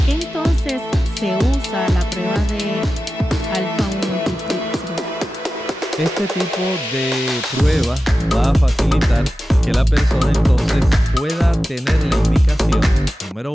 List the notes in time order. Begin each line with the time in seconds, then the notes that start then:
Already playing: E3 A3 A4 E5, riser
0.11 closed hi-hat
0.21 open hi-hat
0.45 kick, snare, closed hi-hat
0.58 closed hi-hat
0.69 open hi-hat
0.93 kick, snare, closed hi-hat
1.06 closed hi-hat
1.17 open hi-hat
1.40 kick, snare, closed hi-hat
1.54 closed hi-hat
1.64 open hi-hat
1.88 kick, snare, closed hi-hat
2.01 closed hi-hat
2.12 open hi-hat
2.36 kick, snare, closed hi-hat
2.49 closed hi-hat
2.60 open hi-hat
2.83 kick, snare, closed hi-hat
2.96 closed hi-hat
3.07 open hi-hat
3.20 kick
3.31 kick, snare, closed hi-hat
3.44 closed hi-hat
3.55 open hi-hat
3.78 B4, kick, snare, closed hi-hat
3.92 closed hi-hat
4.03 snare, open hi-hat
4.26 kick, snare, closed hi-hat
4.39 closed hi-hat
4.50 snare, open hi-hat
4.74 kick, snare, closed hi-hat
4.87 closed hi-hat
4.98 snare, open hi-hat
5.21 kick, snare, closed hi-hat
5.35 closed hi-hat
5.45 snare, open hi-hat
5.69 kick, snare, closed hi-hat
5.82 snare, closed hi-hat
5.93 snare, open hi-hat
6.06 snare
6.17 kick, snare, closed hi-hat
6.30 snare, closed hi-hat
6.40 snare, open hi-hat
6.53 snare, closed hi-hat
7.12 snare
7.28 snare
7.44 snare
7.59 A1, kick, closed hi-hat, crash, sub drop
7.73 closed hi-hat
7.83 closed hi-hat, open hi-hat
7.96 closed hi-hat
8.07 A1, kick, snare, clap, closed hi-hat
8.20 closed hi-hat
8.31 snare, closed hi-hat, open hi-hat, high woodblock
8.44 closed hi-hat
8.55 kick, closed hi-hat
8.68 snare, closed hi-hat
8.79 A1, closed hi-hat, open hi-hat
8.92 closed hi-hat, high woodblock
9.02 G1, kick, snare, clap, closed hi-hat
9.16 closed hi-hat
9.26 closed hi-hat, open hi-hat
9.39 snare, closed hi-hat
9.50 A1, kick, closed hi-hat
9.63 closed hi-hat
9.74 A1, closed hi-hat, open hi-hat
9.87 closed hi-hat
9.98 kick, snare, clap, closed hi-hat
10.11 A1, closed hi-hat
10.22 closed hi-hat, open hi-hat, high woodblock
10.34 closed hi-hat
10.45 A1, kick, closed hi-hat
10.58 snare, closed hi-hat
10.69 clap, closed hi-hat, open hi-hat
10.82 kick, closed hi-hat
10.92 A1, kick, snare, clap, closed hi-hat
11.06 closed hi-hat
11.17 closed hi-hat, open hi-hat, high woodblock
11.29 snare, closed hi-hat
11.41 A1, kick, closed hi-hat
11.54 closed hi-hat
11.64 closed hi-hat, open hi-hat
11.77 closed hi-hat
11.88 A1, kick, snare, clap, closed hi-hat
12.01 closed hi-hat
12.12 snare, closed hi-hat, open hi-hat, high woodblock
12.24 closed hi-hat
12.36 kick, closed hi-hat
12.48 snare, closed hi-hat
12.59 A1, closed hi-hat, open hi-hat
12.73 closed hi-hat, high woodblock
12.83 G1, kick, snare, clap, closed hi-hat
12.96 closed hi-hat
13.07 closed hi-hat, open hi-hat
13.20 snare, closed hi-hat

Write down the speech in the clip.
qué entonces se usa la prueba de alfa-1 antitripsina? Este tipo de prueba va a facilitar que la persona entonces pueda tener la indicación, número